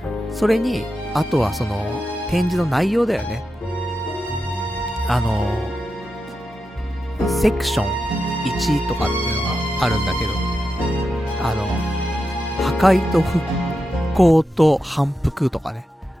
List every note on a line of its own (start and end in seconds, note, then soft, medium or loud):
0.00 0.67 G#1 medium
0.00 1.34 G#2 medium
0.00 3.58 G#3 medium
0.00 3.58 C4 medium
0.00 3.58 D#4 medium
0.00 0.46 D#4 medium
0.00 0.46 G4 medium
0.04 0.46 G#4 medium
0.04 0.47 C5 medium
0.47 1.76 D#4 medium
0.47 1.76 G4 soft
0.47 1.76 G#4 soft
0.47 1.76 C5 medium
0.52 0.61 D#5 medium
0.71 1.34 G#1 medium
0.71 0.93 F5 medium
0.95 1.80 G5 medium
1.39 2.29 D#2 medium
1.82 3.53 D#4 medium
1.82 3.53 G#4 soft
1.82 3.53 D#5 medium
1.82 2.73 G#5 medium
2.28 3.13 G#1 medium
3.17 3.59 D#1 medium
3.17 3.38 G#5 medium
3.61 4.25 F#1 medium
3.61 7.17 F#3 medium
3.61 7.17 C#4 medium
3.61 4.04 F4 medium
3.61 4.04 F#4 soft
3.61 4.04 A#4 medium
3.61 7.17 A#4 medium
3.61 4.05 C#5 medium
3.61 7.17 F5 medium
3.61 6.27 A#5 loud
4.06 5.34 F4 medium
4.06 5.34 F#4 soft
4.06 5.34 A#4 medium
4.06 5.35 D#5 medium
4.29 4.92 F#1 medium
4.96 5.86 C#2 medium
5.40 7.11 F4 medium
5.40 7.11 F#4 medium
5.40 7.11 A#4 medium
5.40 7.12 C#5 medium
5.86 6.72 F#1 medium
6.75 7.17 C2 medium
7.19 8.50 C#2 loud
7.19 14.31 A#2 medium
7.19 7.42 C#3 medium
7.19 8.50 C#3 medium
7.19 7.42 F3 medium
7.19 7.43 G#3 medium
7.19 10.75 G#3 medium
7.19 8.90 A#3 medium
7.19 14.31 A#3 medium
7.19 8.90 C#4 medium
7.19 8.90 F4 medium
7.19 7.42 F4 medium
7.19 10.75 F4 medium
7.19 8.90 G#4 medium
7.19 8.91 A#4 medium
7.19 7.40 A#4 medium
7.41 7.88 G#3 soft
7.41 7.87 F4 medium
7.41 7.85 A#4 medium
7.66 8.96 A#5 loud
7.86 8.09 G#3 soft
7.86 8.10 F4 soft
7.86 8.09 A#4 medium
8.09 8.54 C#3 medium
8.09 8.52 F3 medium
8.09 8.54 G#3 medium
8.09 8.55 F4 medium
8.09 8.55 A#4 medium
8.54 8.96 A#1 medium
8.54 9.21 F3 medium
8.54 9.22 G#3 medium
8.54 9.22 F4 medium
8.54 9.20 A#4 medium
8.99 9.85 C#2 loud
8.99 10.69 A#3 medium
8.99 10.69 C#4 medium
8.99 10.70 F4 medium
8.99 10.70 G#4 medium
8.99 10.70 A#4 medium
8.99 9.45 C#6 loud
9.21 9.44 G#3 soft
9.21 9.45 F4 soft
9.21 9.44 A#4 medium
9.44 9.88 F3 medium
9.44 9.88 G#3 medium
9.44 9.89 F4 medium
9.44 9.89 A#4 medium
9.44 10.80 C6 loud
9.88 10.31 C2 medium
9.88 10.11 C#3 medium
9.88 10.11 F3 medium
9.88 10.12 G#3 medium
9.88 10.11 F4 medium
9.88 10.10 A#4 medium
10.11 10.33 G#3 soft
10.11 10.34 F4 medium
10.11 10.33 A#4 medium
10.33 10.76 C2 medium
10.33 10.77 F3 medium
10.33 10.78 G#3 medium
10.33 10.78 F4 medium
10.33 10.79 A#4 medium
10.78 11.64 C#2 loud
10.78 11.01 C#3 medium
10.78 12.09 C#3 medium
10.78 11.01 F3 medium
10.78 11.01 G#3 medium
10.78 12.48 A#3 medium
10.78 12.49 C#4 medium
10.78 12.49 F4 medium
10.78 11.01 F4 medium
10.78 12.49 G#4 medium
10.78 14.31 G#4 medium
10.78 12.49 A#4 medium
10.78 10.99 A#4 medium
10.78 12.56 C5 medium
10.78 11.00 A#5 loud
11.00 11.47 G#3 soft
11.00 11.46 F4 medium
11.00 11.44 A#4 medium
11.27 13.90 G#5 medium
11.45 11.67 G#3 soft
11.45 11.68 F4 medium
11.45 11.68 A#4 soft
11.67 12.54 C#2 medium
11.67 12.12 C#3 medium
11.67 12.11 F3 medium
11.67 12.12 G#3 medium
11.67 12.14 F4 medium
11.67 12.14 A#4 medium
12.12 12.80 F3 medium
12.12 12.80 F4 medium
12.12 12.78 A#4 medium
12.58 13.88 C#2 loud
12.58 14.28 A#3 medium
12.58 14.28 C#4 medium
12.58 14.31 C#4 medium
12.58 14.28 F4 medium
12.58 14.28 G#4 medium
12.58 14.28 A#4 medium
12.79 13.01 G#3 medium
12.79 13.03 F4 medium
12.79 13.02 A#4 medium
13.02 13.47 F3 medium
13.02 13.47 G#3 medium
13.02 13.48 F4 medium
13.02 13.48 A#4 medium
13.02 13.23 G#5 medium
13.25 13.45 F5 medium
13.47 13.70 C#3 medium
13.47 13.70 F3 loud
13.47 13.70 G#3 loud
13.47 13.69 F4 loud
13.47 13.68 A#4 loud
13.47 13.89 F5 medium
13.69 13.91 G#3 medium
13.69 13.92 F4 medium
13.69 13.92 A#4 medium
13.91 14.31 C#2 medium
13.91 14.31 F3 medium
13.91 14.31 G#3 medium
13.91 14.31 F4 medium
13.91 14.31 A#4 medium
13.91 14.31 C5 medium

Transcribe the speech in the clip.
それに、あとはその、展示の内容だよね。あの、セクション 1とかっていうのがあるんだけど、あの、破壊と復興と反復とかね。